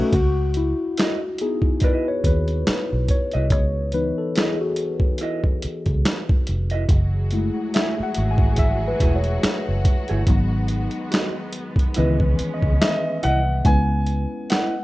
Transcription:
0.00 0.15 A3 loud
0.00 0.15 C#4 loud
0.00 0.15 D#4 medium
0.00 0.14 F#4 medium
0.00 0.15 B4 loud
0.13 0.73 C#2 medium
0.13 0.57 F#4 medium
0.13 kick loud
0.13 closed hi-hat medium
0.54 1.40 E4 medium
0.54 closed hi-hat medium
0.97 1.17 E4 medium
0.97 1.18 B4 medium
0.97 1.18 D#5 medium
0.97 finger snap medium
0.97 snare loud
0.97 closed hi-hat medium
1.38 3.93 B3 soft
1.38 3.93 D#4 medium
1.38 4.74 E4 medium
1.38 1.84 G#4 medium
1.38 closed hi-hat medium
1.62 kick medium
1.80 2.05 E4 medium
1.80 2.06 B4 medium
1.80 2.08 B4 loud
1.80 kick loud
1.80 closed hi-hat medium
1.84 2.06 D#5 medium
2.08 2.24 C#5 loud
2.24 2.63 D#2 medium
2.24 2.65 B4 medium
2.24 kick medium
2.24 closed hi-hat medium
2.48 closed hi-hat soft
2.67 finger snap medium
2.67 muted fingered electric bass stroke soft
2.67 snare loud
2.67 closed hi-hat medium
2.93 3.08 B1 medium
3.08 3.21 C#5 medium
3.08 kick medium
3.08 closed hi-hat medium
3.31 3.52 C2 medium
3.31 3.46 E4 soft
3.31 3.45 B4 medium
3.31 3.45 D#5 medium
3.31 3.52 D#5 medium
3.31 closed hi-hat soft
3.50 4.11 C#2 loud
3.50 3.71 C#5 medium
3.50 kick loud
3.50 closed hi-hat medium
3.92 5.16 E3 medium
3.92 5.16 B3 soft
3.92 5.17 D#4 medium
3.92 4.18 B4 medium
3.92 closed hi-hat medium
4.18 4.36 A4 medium
4.36 4.56 E4 medium
4.36 4.61 G#4 medium
4.36 4.56 B4 medium
4.36 4.56 D#5 medium
4.36 finger snap medium
4.36 snare loud
4.36 closed hi-hat medium
4.61 4.79 F#4 medium
4.76 closed hi-hat medium
5.00 kick medium
5.18 5.40 E4 medium
5.18 5.40 B4 medium
5.18 closed hi-hat medium
5.23 5.41 D#5 medium
5.44 kick medium
5.62 muted fingered electric bass stroke soft
5.62 closed hi-hat medium
5.86 6.03 C#2 medium
5.86 kick medium
5.86 closed hi-hat soft
6.05 finger snap loud
6.05 snare loud
6.05 closed hi-hat medium
6.29 kick loud
6.47 6.86 F1 medium
6.47 closed hi-hat medium
6.70 6.84 E4 medium
6.70 6.83 B4 medium
6.70 6.83 D#5 medium
6.70 closed hi-hat soft
6.89 7.49 F#1 loud
6.89 10.24 E3 medium
6.89 10.24 F#3 medium
6.89 11.92 F#4 medium
6.89 10.23 G#4 medium
6.89 kick loud
6.89 closed hi-hat medium
7.31 7.90 G#3 medium
7.31 7.90 A3 medium
7.31 7.91 E4 medium
7.31 closed hi-hat medium
7.74 7.94 A3 medium
7.74 7.94 E4 medium
7.74 7.95 G#4 medium
7.74 8.03 E5 loud
7.74 finger snap loud
7.74 snare loud
7.74 closed hi-hat medium
8.00 8.31 F#5 medium
8.00 muted fingered electric bass stroke soft
8.14 8.93 G#1 medium
8.14 closed hi-hat medium
8.31 8.59 G#5 loud
8.38 kick loud
8.56 8.87 E5 loud
8.56 kick loud
8.56 closed hi-hat medium
8.88 9.16 B4 medium
9.00 9.39 E1 loud
9.00 9.16 A3 medium
9.00 9.16 E4 medium
9.00 9.17 G#4 medium
9.00 kick medium
9.00 closed hi-hat medium
9.16 9.95 C#5 medium
9.24 closed hi-hat soft
9.43 finger snap medium
9.43 muted fingered electric bass stroke soft
9.43 snare loud
9.43 closed hi-hat medium
9.69 9.84 F#1 medium
9.85 kick loud
9.85 closed hi-hat medium
10.08 10.26 G1 medium
10.08 10.22 A3 medium
10.08 10.21 E4 medium
10.08 10.21 G#4 medium
10.08 closed hi-hat soft
10.27 10.87 G#1 loud
10.27 11.94 D#3 medium
10.27 11.93 F#3 medium
10.27 11.94 G#3 medium
10.27 13.62 B3 medium
10.27 11.93 B3 medium
10.27 11.93 D#4 medium
10.27 kick loud
10.27 closed hi-hat medium
10.68 closed hi-hat medium
10.91 closed hi-hat soft
11.11 11.31 F#4 medium
11.11 11.32 B4 medium
11.11 11.32 D#5 medium
11.11 finger snap medium
11.11 snare loud
11.11 closed hi-hat medium
11.53 closed hi-hat medium
11.76 kick loud
11.76 closed hi-hat soft
11.94 12.35 C#2 loud
11.94 13.20 D#3 medium
11.94 13.19 E3 medium
11.94 13.63 G#3 medium
11.94 13.19 B3 medium
11.94 13.63 C#4 medium
11.94 12.16 E4 medium
11.94 12.16 B4 medium
11.94 12.17 D#5 medium
11.94 closed hi-hat medium
11.98 12.55 B4 medium
12.20 kick medium
12.39 muted fingered electric bass stroke soft
12.39 closed hi-hat medium
12.54 12.82 D#5 medium
12.62 12.79 C#2 medium
12.62 kick medium
12.81 13.25 D#5 medium
12.81 13.61 E5 loud
12.81 finger snap medium
12.81 snare loud
12.81 closed hi-hat medium
13.23 13.62 C2 medium
13.23 13.38 E4 medium
13.23 13.39 B4 medium
13.23 13.39 D#5 medium
13.23 13.67 F#5 medium
13.23 closed hi-hat medium
13.65 14.25 C#2 loud
13.65 14.84 G#3 medium
13.65 14.84 B3 medium
13.65 14.84 C#4 soft
13.65 14.84 E4 medium
13.65 14.84 B4 medium
13.65 14.52 G#5 medium
13.65 kick loud
13.65 closed hi-hat medium
14.06 closed hi-hat soft
14.50 14.73 E4 medium
14.50 14.73 B4 medium
14.50 14.73 D#5 medium
14.50 14.84 F#5 medium
14.50 finger snap medium
14.50 snare loud
14.50 closed hi-hat medium

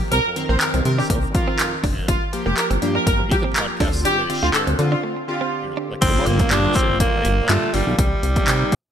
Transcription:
0.00 0.12 F3 medium
0.00 0.12 A#3 medium
0.00 0.12 G4 medium
0.12 0.20 C2 loud
0.12 0.21 C4 medium
0.12 0.28 A#4 loud
0.12 closed hi-hat loud
0.36 0.47 D#3 medium
0.36 0.47 C4 medium
0.36 0.47 A#4 medium
0.36 muted clean electric guitar stroke soft
0.36 closed hi-hat medium
0.49 0.57 A#1 medium
0.49 0.78 D#3 medium
0.49 0.58 A#3 medium
0.49 0.79 C4 medium
0.49 0.79 A#4 medium
0.49 0.57 C5 medium
0.61 0.70 A#4 medium
0.61 clap loud
0.61 closed hi-hat medium
0.74 0.82 C2 loud
0.74 0.83 C4 medium
0.74 closed hi-hat medium
0.85 1.02 C3 loud
0.85 1.25 D#3 medium
0.85 1.25 C4 medium
0.85 1.26 A#4 loud
0.85 muted clean electric guitar stroke soft
0.85 closed hi-hat medium
0.98 1.07 D4 medium
0.98 1.06 G4 medium
1.10 1.26 C2 medium
1.10 1.20 A#3 medium
1.10 kick loud
1.10 closed hi-hat loud
1.23 muted clean electric guitar stroke soft
1.34 2.08 D#3 medium
1.34 2.08 C4 medium
1.34 1.70 F4 medium
1.34 2.09 A#4 medium
1.34 kick loud
1.34 closed hi-hat medium
1.48 1.56 C4 medium
1.59 clap loud
1.59 closed hi-hat medium
1.84 2.00 F#1 medium
1.84 1.94 D4 medium
1.84 kick loud
1.84 open hi-hat medium
2.08 2.17 G1 loud
2.08 2.18 G3 medium
2.08 2.25 F4 loud
2.08 kick loud
2.08 closed hi-hat loud
2.33 2.43 F3 medium
2.33 2.43 A#3 medium
2.33 2.44 G4 medium
2.33 muted clean electric guitar stroke soft
2.33 closed hi-hat medium
2.46 2.54 F1 loud
2.46 2.75 F3 medium
2.46 2.55 A#3 medium
2.46 2.75 A#3 medium
2.46 2.54 G4 medium
2.46 2.75 G4 medium
2.57 2.66 A#4 medium
2.57 clap loud
2.57 closed hi-hat medium
2.71 2.78 G1 loud
2.71 2.79 C4 medium
2.71 closed hi-hat medium
2.82 2.98 G2 loud
2.82 3.22 F3 medium
2.82 3.22 A#3 medium
2.82 3.22 G4 loud
2.82 muted clean electric guitar stroke medium
2.82 closed hi-hat medium
2.95 3.04 D4 medium
2.95 3.03 A#4 medium
3.07 3.23 G1 loud
3.07 3.17 A#3 medium
3.07 3.23 A#4 medium
3.07 kick loud
3.07 closed hi-hat loud
3.20 muted clean electric guitar stroke soft
3.31 3.80 F3 medium
3.31 3.81 A#3 medium
3.31 3.40 G4 medium
3.31 3.81 G4 medium
3.31 kick loud
3.31 closed hi-hat medium
3.44 3.53 C4 medium
3.56 3.65 A#4 medium
3.56 clap loud
3.56 closed hi-hat medium
3.80 4.05 D2 loud
3.80 4.20 D3 medium
3.80 4.21 C4 medium
3.80 3.90 D4 medium
3.80 4.21 F4 medium
3.80 3.89 A4 medium
3.80 kick loud
3.80 open hi-hat medium
4.05 4.15 D4 medium
4.05 4.21 G4 loud
4.05 closed hi-hat loud
4.29 4.40 D3 medium
4.29 4.40 C4 medium
4.29 4.40 F4 medium
4.29 muted clean electric guitar stroke soft
4.29 closed hi-hat medium
4.43 4.50 D2 medium
4.43 4.72 D3 medium
4.43 4.72 C4 medium
4.43 4.51 F4 medium
4.43 4.50 F4 medium
4.43 4.72 F4 medium
4.54 4.63 A4 medium
4.54 clap loud
4.54 closed hi-hat medium
4.67 4.75 D2 medium
4.67 4.76 C4 medium
4.67 closed hi-hat medium
4.79 5.19 D3 medium
4.79 4.95 D3 loud
4.79 5.19 C4 medium
4.79 5.19 F4 medium
4.79 muted clean electric guitar stroke soft
4.79 closed hi-hat medium
4.92 5.01 D4 medium
4.92 5.00 F4 medium
5.04 5.13 A3 medium
5.17 muted clean electric guitar stroke soft
5.28 6.00 D3 medium
5.28 6.02 C4 medium
5.28 5.64 F4 medium
5.28 6.02 G4 medium
5.41 5.50 C4 medium
5.77 5.87 D4 medium
6.02 6.18 G1 loud
6.02 6.42 D3 medium
6.02 6.42 G3 medium
6.02 6.42 A#3 medium
6.02 6.28 C4 loud
6.02 6.42 F4 loud
6.02 kick loud
6.02 closed hi-hat loud
6.02 crash loud
6.02 impact medium
6.26 6.43 G1 loud
6.26 6.53 A#3 loud
6.26 closed hi-hat medium
6.39 kick loud
6.39 closed hi-hat medium
6.51 6.67 G2 loud
6.51 7.30 D3 medium
6.51 7.30 G3 medium
6.51 7.30 A#3 medium
6.51 6.77 D4 loud
6.51 7.30 F4 loud
6.51 clap loud
6.51 closed hi-hat medium
6.75 7.00 C4 loud
6.75 kick loud
6.75 closed hi-hat medium
6.89 7.05 G1 medium
7.00 7.51 A#3 loud
7.00 kick loud
7.00 closed hi-hat loud
7.25 7.41 G1 loud
7.25 closed hi-hat medium
7.49 7.58 G2 loud
7.49 7.69 D3 medium
7.49 7.69 G3 medium
7.49 7.75 A3 loud
7.49 7.69 A#3 medium
7.49 7.69 F4 medium
7.49 clap loud
7.49 closed hi-hat loud
7.74 7.83 G1 medium
7.74 7.98 D3 medium
7.74 7.98 G3 medium
7.74 7.99 A#3 medium
7.74 7.99 F4 medium
7.74 open hi-hat medium
7.87 7.95 B1 loud
7.99 8.15 C2 loud
7.99 8.75 G3 loud
7.99 kick loud
7.99 closed hi-hat loud
8.23 8.39 C2 loud
8.23 closed hi-hat medium
8.36 8.75 C3 medium
8.36 8.75 G3 medium
8.36 8.75 A#3 medium
8.36 8.75 D#4 medium
8.36 kick loud
8.36 closed hi-hat medium
8.48 8.64 C3 loud
8.48 clap loud
8.48 closed hi-hat medium

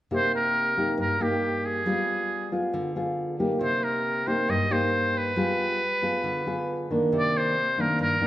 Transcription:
0.11 0.96 C3 medium
0.11 0.73 A#3 soft
0.11 0.73 D#4 soft
0.11 0.73 G4 soft
0.15 0.33 C5 medium
0.35 0.96 A#4 medium
0.77 1.17 A#3 soft
0.77 1.17 D#4 medium
0.77 1.17 G4 medium
0.98 1.83 G2 medium
0.98 1.23 A#4 medium
1.20 1.82 A#3 medium
1.20 1.82 D#4 medium
1.20 1.83 G4 medium
1.20 1.67 G4 medium
1.66 2.52 G#4 medium
1.86 2.71 G3 medium
1.86 2.48 B3 soft
1.86 2.49 F4 soft
1.86 2.49 G#4 medium
2.52 2.92 B3 soft
2.52 2.92 F4 medium
2.52 2.93 G#4 medium
2.73 3.59 D3 medium
2.96 3.36 B3 medium
2.96 3.36 F4 medium
2.96 3.36 G#4 medium
3.40 4.23 A#3 medium
3.40 4.24 D#4 medium
3.40 4.24 G4 medium
3.61 4.46 C3 medium
3.61 3.85 C5 medium
3.84 4.29 A#4 medium
4.27 4.67 A#3 medium
4.27 4.67 D#4 medium
4.27 4.67 G4 medium
4.27 4.52 C5 medium
4.48 5.34 G2 medium
4.48 4.74 D#5 medium
4.70 5.33 A#3 medium
4.70 5.33 D#4 medium
4.70 5.33 G4 medium
4.70 5.19 C5 medium
5.18 6.91 B4 medium
5.36 6.22 G3 medium
5.36 5.80 B3 soft
5.36 5.80 F4 medium
5.36 5.80 G#4 medium
6.02 6.42 B3 medium
6.02 6.43 F4 medium
6.02 6.43 G#4 medium
6.24 7.09 D3 medium
6.46 6.86 B3 medium
6.46 6.87 F4 medium
6.46 6.87 G#4 medium
6.90 7.54 D#3 medium
6.90 7.54 A#3 medium
6.90 7.54 D4 medium
7.12 7.97 C3 medium
7.12 7.39 D5 medium
7.37 7.82 C5 medium
7.78 8.17 D#3 medium
7.78 8.18 A#3 medium
7.78 8.18 D4 medium
7.78 8.01 A#4 medium
7.99 8.26 G2 medium
7.99 8.26 A#4 medium
8.21 8.26 D#3 medium
8.21 8.26 A#3 medium
8.21 8.26 D4 medium

